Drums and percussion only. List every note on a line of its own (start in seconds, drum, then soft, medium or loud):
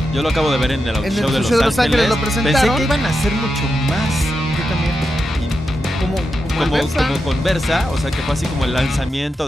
0.30 kick loud
0.30 ride medium
0.63 kick loud
0.63 ride loud
0.95 kick loud
0.95 ride medium
1.27 snare loud
1.27 ride loud
1.60 kick loud
1.60 ride medium
1.92 kick loud
1.92 ride loud
2.26 ride medium
2.58 kick loud
2.58 ride loud
2.91 kick loud
2.91 ride medium
3.23 kick loud
3.23 ride loud
3.56 ride medium
3.88 snare loud
3.88 ride loud
4.21 kick loud
4.21 ride medium
4.53 high tom medium
4.86 kick loud
5.02 snare loud
5.18 kick loud
5.18 ride loud
5.35 kick loud
5.51 kick medium
5.51 ride medium
5.68 kick loud
5.84 snare loud
5.84 ride loud
6.01 kick medium
6.17 kick loud
6.17 ride medium
6.33 kick loud
6.50 kick loud
6.50 ride loud
6.66 kick loud
6.82 ride medium
6.98 kick loud
7.15 snare loud
7.15 ride loud
7.31 kick medium
7.48 kick medium
7.48 ride medium
7.64 kick loud
7.80 kick loud
7.80 ride loud
7.97 kick loud
8.13 kick loud
8.13 ride medium
8.29 kick loud
8.44 snare loud
8.44 ride loud
8.61 kick medium
8.77 kick loud
8.77 ride medium
8.94 kick medium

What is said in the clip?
Yo lo acabo de ver en el En el show de show Los, de Los Ángeles lo Pensé presentaron. que iban a ser mucho más yo también. In- in- Como, como, como, como conversa, o sea que fue así como el lanzamiento